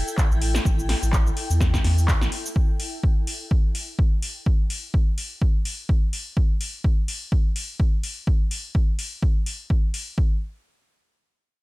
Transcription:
0.00 2.56 E4 medium
0.00 2.56 A4 medium
0.00 2.56 G5 medium
0.08 shaker medium
0.18 kick loud
0.18 clap loud
0.18 shaker medium
0.31 0.59 A1 medium
0.31 shaker soft
0.42 open hi-hat loud
0.55 snare medium
0.55 shaker medium
0.65 0.95 A1 loud
0.65 kick loud
0.65 shaker medium
0.79 shaker soft
0.89 snare medium
0.89 open hi-hat loud
1.02 1.31 A1 loud
1.02 shaker medium
1.13 kick loud
1.13 clap loud
1.13 shaker medium
1.27 shaker soft
1.37 open hi-hat loud
1.50 1.78 E2 medium
1.50 shaker medium
1.61 kick loud
1.61 snare medium
1.61 shaker medium
1.74 kick medium
1.74 snare medium
1.74 shaker soft
1.84 2.14 E2 medium
1.84 snare soft
1.84 open hi-hat loud
1.98 shaker medium
2.08 kick loud
2.08 clap loud
2.08 shaker medium
2.21 2.28 A1 loud
2.21 snare medium
2.21 shaker soft
2.32 open hi-hat loud
2.46 shaker medium
2.56 kick loud
2.80 open hi-hat loud
3.03 kick loud
3.27 open hi-hat loud
3.51 kick loud
3.75 open hi-hat loud
3.99 kick loud
4.22 open hi-hat loud
4.46 kick loud
4.70 open hi-hat loud
4.94 kick loud
5.18 open hi-hat loud
5.42 kick loud
5.65 open hi-hat loud
5.89 kick loud
6.13 open hi-hat loud
6.37 kick loud
6.61 open hi-hat loud
6.84 kick loud
7.08 open hi-hat loud
7.32 kick loud
7.56 open hi-hat loud
7.80 kick loud
8.03 open hi-hat loud
8.27 kick loud
8.51 open hi-hat loud
8.75 kick loud
8.99 open hi-hat loud
9.23 kick loud
9.46 open hi-hat medium
9.70 kick loud
9.94 open hi-hat medium
10.18 kick loud

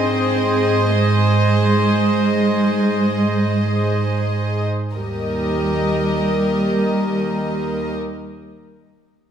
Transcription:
0.00 4.65 G#2 soft
0.00 0.94 C4 medium
0.00 4.65 G#4 soft
0.00 4.69 C5 medium
0.00 4.65 D#5 soft
0.93 4.23 G#3 medium
4.94 7.96 D#2 soft
4.94 7.95 G3 soft
4.94 7.96 G4 soft
4.94 7.94 A#4 soft
4.94 7.95 A#4 soft
4.94 7.94 D#5 soft

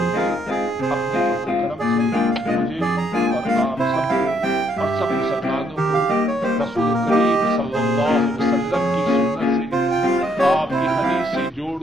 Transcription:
0.00 0.29 G#4 medium
0.00 0.18 C5 medium
0.14 0.31 G#3 medium
0.14 0.32 C4 medium
0.14 0.32 D#4 medium
0.14 0.32 F4 medium
0.14 0.50 A#4 medium
0.46 0.64 G#3 medium
0.46 0.65 C4 soft
0.46 0.65 D#4 soft
0.46 0.65 F4 soft
0.51 0.80 G#4 medium
0.79 1.05 C3 medium
0.79 1.44 G#4 medium
0.79 1.44 C5 medium
1.13 1.30 G#3 medium
1.13 1.31 C4 medium
1.13 1.31 D#4 soft
1.13 1.31 F4 medium
1.47 1.64 G#3 medium
1.47 1.64 C4 medium
1.47 1.64 D#4 soft
1.47 1.65 F4 medium
1.79 2.06 A#2 medium
1.79 2.26 G#4 medium
1.79 1.98 D5 medium
1.99 2.15 G#5 medium
2.12 2.30 G#3 medium
2.12 2.30 A#3 medium
2.12 2.31 D4 medium
2.12 2.30 F4 medium
2.12 2.29 G5 medium
2.31 2.48 F5 medium
2.46 2.63 G#3 medium
2.46 2.63 A#3 soft
2.46 2.64 D4 soft
2.46 2.64 F4 medium
2.46 2.55 D#5 medium
2.78 3.03 F2 medium
2.78 3.26 G#4 medium
2.78 2.96 D5 medium
2.98 3.12 A#5 medium
3.12 3.29 G#3 soft
3.12 3.29 A#3 soft
3.12 3.30 D4 medium
3.12 3.30 F4 medium
3.12 3.30 G#5 medium
3.30 3.46 G5 medium
3.45 3.62 G#3 medium
3.45 3.62 A#3 soft
3.45 3.62 D4 soft
3.45 3.62 F4 soft
3.45 3.62 F5 medium
3.77 4.02 C3 medium
3.77 4.24 E4 medium
3.77 3.96 C5 medium
3.93 4.10 G5 medium
4.09 4.27 G3 medium
4.09 4.27 C4 medium
4.09 4.27 E4 medium
4.09 4.28 G4 medium
4.09 4.27 F5 medium
4.26 4.43 E5 medium
4.43 4.60 G3 medium
4.43 4.60 C4 soft
4.43 4.61 E4 soft
4.43 4.61 G4 medium
4.43 4.69 G5 loud
4.68 4.77 F5 medium
4.76 5.01 G2 medium
4.76 5.39 G4 medium
4.76 5.39 E5 medium
5.10 5.26 G3 medium
5.10 5.26 C4 soft
5.10 5.27 E4 medium
5.10 5.27 G4 medium
5.42 5.59 G3 medium
5.42 5.60 C4 medium
5.42 5.60 E4 medium
5.42 5.60 G4 medium
5.77 6.02 D#3 medium
5.77 6.23 G4 medium
5.77 5.94 A#4 medium
5.94 6.10 F5 medium
6.09 6.26 G3 medium
6.09 6.26 A#3 medium
6.09 6.26 D#4 medium
6.09 6.27 G4 medium
6.09 6.26 D#5 medium
6.28 6.44 C#5 medium
6.42 6.59 G3 soft
6.42 6.59 A#3 soft
6.42 6.59 D#4 soft
6.42 6.59 G4 soft
6.42 6.58 C5 loud
6.59 6.76 A#4 medium
6.75 7.00 A#2 medium
6.75 7.21 A#3 medium
6.75 6.93 G4 medium
6.94 7.10 A#4 medium
7.07 7.24 G3 medium
7.07 7.25 A#3 medium
7.07 7.25 D#4 medium
7.07 7.25 G4 medium
7.07 7.55 G4 medium
7.11 7.55 D#5 medium
7.41 7.58 G3 medium
7.41 7.58 A#3 soft
7.41 7.58 D#4 soft
7.41 7.58 G4 soft
7.73 7.99 A#2 medium
7.73 8.20 G#4 medium
7.73 8.07 C5 medium
8.05 8.23 A#3 medium
8.05 8.24 C#4 soft
8.05 8.36 A#4 medium
8.09 8.24 F4 soft
8.09 8.24 G#4 medium
8.39 8.55 A#3 medium
8.39 8.56 C#4 soft
8.39 8.57 F4 soft
8.39 8.71 G#4 medium
8.39 8.57 G#4 soft
8.72 8.98 F2 medium
8.72 9.34 G#4 medium
8.72 9.34 C#5 medium
9.06 9.22 A#3 medium
9.06 9.23 C#4 medium
9.06 9.23 F4 soft
9.06 9.23 G#4 medium
9.39 9.55 A#3 medium
9.39 9.56 C#4 soft
9.39 9.56 F4 medium
9.39 9.57 G#4 medium
9.72 9.96 C3 medium
9.72 10.18 F4 medium
9.72 9.87 C5 medium
9.91 10.06 G5 medium
10.03 10.20 G3 medium
10.03 10.20 C4 medium
10.03 10.20 F4 medium
10.03 10.21 G4 medium
10.03 10.22 F5 medium
10.22 10.38 D#5 medium
10.37 10.53 G3 medium
10.37 10.54 C4 soft
10.37 10.54 F4 soft
10.37 10.55 G4 medium
10.37 10.53 C#5 loud
10.70 10.94 C3 medium
10.70 11.17 E4 medium
10.70 10.87 C5 medium
10.87 11.03 G5 medium
11.02 11.19 G3 medium
11.02 11.19 C4 soft
11.02 11.19 E4 medium
11.02 11.19 G4 medium
11.02 11.20 F5 medium
11.18 11.35 E5 medium
11.33 11.50 G3 medium
11.33 11.50 C4 soft
11.33 11.50 E4 soft
11.33 11.50 G4 medium
11.33 11.50 C5 medium

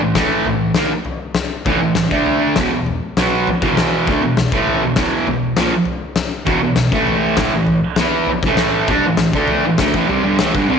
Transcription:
0.01 0.15 A2 medium
0.01 0.15 E3 medium
0.15 0.45 A2 medium
0.15 0.45 E3 medium
0.15 0.46 A3 loud
0.15 kick loud
0.15 snare loud
0.15 floor tom medium
0.45 0.71 A2 medium
0.45 0.71 E3 medium
0.45 floor tom medium
0.74 0.91 D#3 medium
0.74 0.91 A#3 loud
0.74 snare loud
0.74 floor tom medium
1.05 floor tom medium
1.34 snare loud
1.34 floor tom medium
1.65 1.80 A2 medium
1.65 1.81 E3 loud
1.65 kick loud
1.65 floor tom medium
1.81 2.06 A2 medium
1.81 2.06 E3 medium
1.95 snare loud
1.95 floor tom medium
2.11 2.56 D3 medium
2.11 2.56 A3 medium
2.11 2.56 D4 medium
2.11 kick loud
2.26 floor tom medium
2.56 2.71 E2 medium
2.56 2.72 B2 loud
2.56 kick loud
2.56 snare loud
2.56 floor tom medium
2.73 2.97 E2 medium
2.73 2.97 B2 medium
2.86 floor tom medium
3.17 3.47 B2 medium
3.17 3.48 F#3 medium
3.17 3.48 B3 medium
3.17 snare loud
3.17 floor tom medium
3.47 muted distorted electric guitar stroke medium
3.47 floor tom medium
3.62 4.07 E2 medium
3.62 4.07 B2 loud
3.62 4.08 E3 loud
3.62 kick loud
3.77 snare loud
3.77 floor tom medium
4.07 4.22 D3 medium
4.07 4.23 A3 medium
4.07 kick medium
4.07 floor tom medium
4.22 4.47 E2 medium
4.22 4.47 B2 medium
4.37 snare loud
4.37 floor tom medium
4.52 4.82 A2 medium
4.52 4.83 E3 medium
4.52 4.83 A3 medium
4.52 kick loud
4.67 floor tom medium
4.83 4.96 E2 medium
4.83 4.97 B2 medium
4.96 5.27 E2 medium
4.96 5.27 B2 medium
4.96 5.28 E3 medium
4.96 kick loud
4.96 snare loud
4.96 floor tom medium
5.27 5.52 E2 medium
5.27 5.53 B2 medium
5.27 floor tom medium
5.56 5.72 A#2 medium
5.56 5.72 F3 loud
5.56 snare loud
5.56 floor tom medium
5.85 floor tom medium
6.16 snare loud
6.16 floor tom medium
6.46 6.61 E2 medium
6.46 6.62 B2 medium
6.46 kick loud
6.46 floor tom medium
6.62 6.87 E2 medium
6.62 6.88 B2 medium
6.76 snare loud
6.76 floor tom medium
6.92 7.37 A2 medium
6.92 7.37 E3 medium
6.92 7.38 A3 loud
6.92 kick loud
7.07 floor tom medium
7.37 7.53 A2 medium
7.37 7.53 E3 loud
7.37 kick loud
7.37 snare loud
7.37 floor tom medium
7.55 7.79 A2 medium
7.55 7.79 E3 medium
7.67 floor tom medium
7.96 8.29 E3 medium
7.96 8.29 B3 medium
7.96 snare loud
7.96 floor tom medium
8.01 8.30 E4 medium
8.26 muted distorted electric guitar stroke medium
8.26 floor tom medium
8.43 8.90 A2 medium
8.43 8.90 E3 loud
8.43 kick loud
8.47 8.90 A3 loud
8.57 snare loud
8.57 floor tom medium
8.88 9.04 G3 medium
8.88 9.05 D4 loud
8.88 kick loud
8.88 floor tom medium
9.06 9.30 A2 medium
9.06 9.30 E3 medium
9.17 snare loud
9.17 floor tom medium
9.33 9.65 D3 medium
9.33 9.65 A3 medium
9.33 9.65 D4 medium
9.33 kick loud
9.48 floor tom medium
9.66 9.79 A2 medium
9.66 9.80 E3 medium
9.78 9.95 D3 medium
9.78 9.95 A3 medium
9.78 kick loud
9.78 snare loud
9.78 floor tom medium
9.94 10.09 A2 medium
9.94 10.09 E3 loud
9.94 kick medium
10.09 10.24 C3 loud
10.09 10.25 G3 medium
10.09 floor tom medium
10.24 10.39 G2 medium
10.24 10.39 D3 medium
10.39 10.55 A2 medium
10.39 10.55 E3 loud
10.39 snare loud
10.39 floor tom medium
10.54 10.70 G2 medium
10.54 10.68 D3 loud
10.54 kick medium
10.68 10.78 C3 loud
10.68 10.78 G3 medium
10.68 10.78 C4 loud
10.68 floor tom medium

